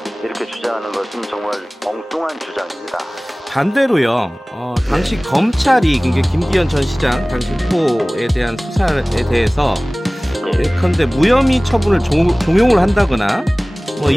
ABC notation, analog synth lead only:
X:1
M:4/4
L:1/16
Q:"Swing 16ths" 1/4=102
K:Fm
V:1 name="Analog synth lead"
z16 | z16 | z3 B B z c c z8 | e z2 e4 z8 z |
z3 B B z c c f f z2 f z3 | z4 c c z4 e e z4 |]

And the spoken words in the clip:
이렇게 주장하는 것은 정말 엉뚱한 주장입니다. 반대로요. 어, 당시 네. 검찰이 그러니까 김기현 전 시장 당시 후보에 대한 수사에 대해서 예. 예컨대 무혐의 처분을 종, 용을 한다거나 뭐 네.